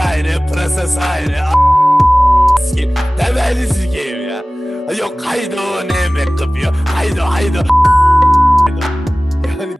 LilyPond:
<<
  \new Staff \with { instrumentName = "Synth bell" } { \time 4/4 \key d \major \tempo 4 = 123 r1 | r1 | r1 | d'''1 |
fis'''1 | }
  \new Staff \with { instrumentName = "Analog synth pad" } { \time 4/4 \key d \major << { <d d' fis' fis''>1 | <b fis' a' d''>1~ | <b fis' a' d''>1 | <d a cis' fis'>1~ |
<d a cis' fis'>1 | } \\ { cis''1~ | cis''1~ | cis''1 | e'1~ |
e'1 | } >> }
  \new Staff \with { instrumentName = "808-style bass" } { \clef bass \time 4/4 \key d \major d,2~ d,8 d,4 r8 | b,,4. b,,4 b,,4 b,,8 | r1 | d,4. d,4 d,4 d,8 |
d,2~ d,8 d,4 r8 | }
  \new DrumStaff \with { instrumentName = "Drums" } \drummode { \time 4/4 <hh bd>4 hh8 hh8 <hc hh>8 <hh bd>8 hh4 | <hh bd>4 hh8 hh8 <hc hh>8 <hh bd>8 hh8 bd8 | r4 r4 r4 r4 | <hh bd>8. ss16 hh8 hh8 <hc hh>8 <hh bd>8 hh8 bd8 |
<hh bd>8. ss16 hh8 hh8 <hc hh>8 <hh bd>8 hh16 ss8. | }
>>